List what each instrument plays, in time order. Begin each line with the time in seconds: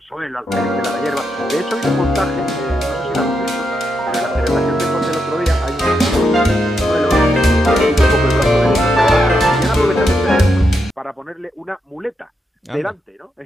0.47 grand piano G2 G3, trumpet section C#5
0.51 grand piano A#3 C#4, trumpet section G4 A#4 F5, ride
0.58 grand piano F4
0.84 hi-hat pedal, ride
1.05 ride
1.17 trumpet section C5 F5 G5, ride
1.38 grand piano A#3 F4 G4 C5
1.50 hi-hat pedal, ride
1.71 ride
1.82 grand piano C#2 C#3 B3 D#4 F4, trumpet section G#4 B4 C#5 F5, snare, ride
2.04 kick
2.15 hi-hat pedal, ride
2.36 grand piano D#3 C#4 F4
2.48 snare, ride
2.70 grand piano D#5, kick
2.81 grand piano C#5, hi-hat pedal, ride
2.93 grand piano B4
3.04 grand piano G#4
3.14 grand piano C2 C3 A#3 F4 G4, trumpet section G4 A#4 C5 F5, ride
3.47 hi-hat pedal, ride
3.69 trumpet section A#4 D#5
3.81 ride
3.99 grand piano A#5
4.07 grand piano G5
4.14 grand piano F5, snare, hi-hat pedal, ride
4.22 grand piano D#5
4.31 grand piano C5
4.35 kick
4.40 grand piano A#4
4.47 grand piano F#2 C#3 A#3 E4 G#4, trumpet section F#4 A#4 C#5 E5, ride
4.80 hi-hat pedal, ride
5.01 snare
5.13 ride
5.30 trumpet section C6
5.46 trumpet section A#5, kick, hi-hat pedal, crash, ride
5.62 trumpet section F#5
5.68 ride
5.79 upright bass F2, saxophone section C4, trumpet section F4 G#4 C5 D#5, ride
5.83 saxophone section F3 D#4 G#4
6.00 saxophone section G#3 D#4 A#4, snare, ride
6.04 saxophone section F4
6.12 upright bass D#2, grand piano F3 A#3 D#4 G#4, hi-hat pedal
6.33 trumpet section F4 G#4 C5 F5
6.45 upright bass G#2, saxophone section G#3 D#4 F4 C5, ride
6.77 upright bass F2, saxophone section C4 F4 G#4 D#5, hi-hat pedal, ride
7.10 upright bass C2, grand piano F3 A#3 D#4 G4, saxophone section A#3 D#4 G4 D5, trumpet section D#4 A#4 C5 D5, ride
7.33 saxophone section A#3 D#4 G4 C5
7.43 upright bass D#2, hi-hat pedal, ride
7.64 grand piano G3 C4 F4 A4, saxophone section G3 D4 D#4 A#4, trumpet section G4 A4 D#5 F5, ride
7.76 upright bass F2, saxophone section G3 C4 D#4 A4, ride
7.97 saxophone section A3 D#4 G4 C5, kick, ride
8.09 upright bass C2, hi-hat pedal
8.30 ride
8.42 upright bass A#1, saxophone section C4 F4 A4 D5, ride
8.64 grand piano G3 C4 F4 A4
8.75 upright bass A1, saxophone section D4 A4 C5 F5, hi-hat pedal, ride
8.96 saxophone section C4 F4 A4 E5, trumpet section A#4 C5 D5 A5
9.08 upright bass A#1, saxophone section C4 F4 A4 D5, ride
9.28 saxophone section A3 D4 F4 C5
9.40 upright bass C2, trumpet section A#4 C5 D5 A5, hi-hat pedal, ride
9.52 snare
9.62 snare, ride
9.73 upright bass D2, saxophone section F3 A#3 D4 A4, ride
9.94 grand piano G3 C4 F4 A4, saxophone section A#3 F4 A4 C5
10.06 upright bass E2, saxophone section D4 F4 A4 A#4, hi-hat pedal, ride
10.27 grand piano G#3 C#4 F#4 C5, trumpet section A#4 E5 F#5 G#5
10.39 upright bass F#2, ride
10.61 kick
10.72 upright bass G#2, hi-hat pedal, ride